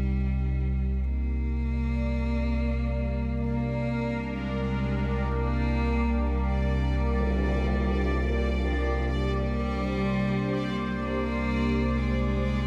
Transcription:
Already playing: synth drone C2, analog synth pad C3 D#4 G4, cello G3
1.04 cello A#3
1.50 synth texture D5
1.87 analog synth pad A#3
3.02 analog synth pad A#4
3.33 analog synth pad D4
3.41 cello A#3
4.23 analog synth pad G4
4.36 cello G#3
5.32 cello A#3
6.26 cello G3
7.20 tam-tam
8.66 cello F3
9.11 cello G3
9.30 analog synth pad C5
11.00 cello A#3
11.98 cello G#3

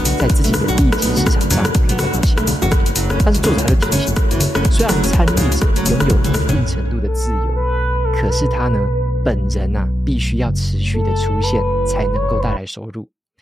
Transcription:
Already playing: analog synth bass B1, analog synth pad A3 D4 F#4 B4
0.05 nylon-string guitar F#4, open hi-hat, high conga, shaker
0.20 analog synth bass B1, cross-stick, shaker
0.30 kick, closed hi-hat, shaker
0.44 analog synth bass B1, nylon-string guitar A3, closed hi-hat, shaker
0.54 cross-stick, open hi-hat, high conga, shaker
0.68 analog synth bass B1, nylon-string guitar F#4, shaker
0.78 kick, closed hi-hat, shaker
0.92 cross-stick, closed hi-hat, shaker
1.02 analog synth bass B1, nylon-string guitar B3, open hi-hat, shaker
1.17 nylon-string guitar F#4, high conga, shaker
1.27 kick, cross-stick, closed hi-hat, shaker
1.41 analog synth bass F#1, closed hi-hat, shaker
1.50 nylon-string guitar F#3, open hi-hat, high conga, low conga, shaker
1.65 cross-stick, closed hi-hat, shaker
1.75 analog synth bass B1, kick, closed hi-hat, high conga, shaker
1.89 nylon-string guitar B3, closed hi-hat, shaker
1.99 nylon-string guitar F#4, cross-stick, open hi-hat, high conga, shaker
2.13 analog synth bass B1, shaker
2.23 kick, closed hi-hat, shaker
2.38 analog synth bass B1, nylon-string guitar A3, cross-stick, closed hi-hat, shaker
2.47 open hi-hat, high conga, shaker
2.62 analog synth bass F#1, nylon-string guitar F#4, low conga, shaker
2.72 analog synth pad A3 E4 F#4 C#5, kick, cross-stick, closed hi-hat, shaker
2.86 closed hi-hat, shaker
2.96 analog synth bass F#1, nylon-string guitar F#3, open hi-hat, shaker
3.10 nylon-string guitar C#4, cross-stick, high conga, shaker
3.20 kick, closed hi-hat, high conga, shaker
3.35 analog synth bass C#2, closed hi-hat, shaker
3.44 nylon-string guitar C#3, cross-stick, open hi-hat, high conga, low conga, shaker
3.58 closed hi-hat, shaker
3.68 analog synth bass F#1, kick, closed hi-hat, low conga, shaker
3.82 nylon-string guitar F#3, cross-stick, closed hi-hat, shaker
3.92 nylon-string guitar C#4, open hi-hat, high conga, shaker
4.07 analog synth bass F#1, shaker
4.16 kick, cross-stick, closed hi-hat, shaker
4.31 analog synth bass F#1, nylon-string guitar E3, closed hi-hat, shaker
4.40 open hi-hat, high conga, shaker
4.55 analog synth bass F#1, nylon-string guitar C#4, cross-stick, shaker
4.65 kick, closed hi-hat, shaker
4.79 closed hi-hat, shaker
4.89 analog synth bass F#1, nylon-string guitar F#3, cross-stick, open hi-hat, shaker
5.04 nylon-string guitar C#4, closed hi-hat, high conga, shaker
5.13 kick, closed hi-hat, high conga, shaker
5.28 analog synth bass C#2, cross-stick, closed hi-hat, shaker
5.37 nylon-string guitar C#3, open hi-hat, high conga, low conga, shaker
5.52 closed hi-hat, shaker
5.62 analog synth bass F#1, kick, cross-stick, closed hi-hat, high conga, shaker
5.76 nylon-string guitar F#3, closed hi-hat, shaker
5.86 nylon-string guitar C#4, open hi-hat, high tom, high conga, shaker
6.00 analog synth bass F#1, cross-stick, closed hi-hat, shaker
6.10 kick, closed hi-hat, mid tom, shaker
6.24 analog synth bass C#2, nylon-string guitar E3, closed hi-hat, mid tom, shaker
6.34 cross-stick, open hi-hat, high conga, shaker
6.49 analog synth bass F#1, nylon-string guitar C#4, closed hi-hat, mid tom, low conga, shaker
6.59 analog synth bass B1, analog synth pad A3 D4 F#4 B4
7.07 analog synth lead A4
7.56 analog synth lead B4
8.04 analog synth lead A4
8.29 analog synth lead B4
10.46 analog synth bass F#1, analog synth pad E4 F#4 C#5
10.94 analog synth lead A4
11.43 analog synth lead B4
12.15 analog synth lead C#5
12.40 analog synth lead B4

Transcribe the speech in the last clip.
在自己的利基市场上可以赚到钱。但是作者他就提醒了，虽然参与者拥有一定程度的自由，可是他呢，本人呐、啊，必须要持续的出现，才能够带来收入。